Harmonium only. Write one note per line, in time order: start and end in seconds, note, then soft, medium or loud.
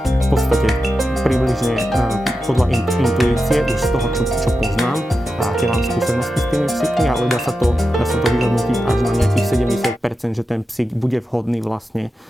0.00 6.10 C4 medium
0.00 1.05 D#4 medium
0.00 1.06 A#4 medium
0.00 1.06 F5 medium
0.00 1.05 G5 medium
0.35 6.11 G4 medium
0.35 3.59 D5 medium
0.35 3.58 D#5 medium
2.58 5.10 F3 medium
3.05 5.90 A#4 medium
5.12 9.97 A#3 medium
5.19 9.97 F4 medium
5.32 8.65 C5 medium
6.17 8.64 D5 medium
7.62 9.97 D#3 medium
7.91 9.97 G4 medium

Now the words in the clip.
podstate približne e, podľa intuície, už z toho, čo, čo poznám a aké mám skúsenosti s tými psíkmi, ale dá sa to, dá sa to vyhodnotiť až na nejakých 70%, že ten psík bude vhodný vlastne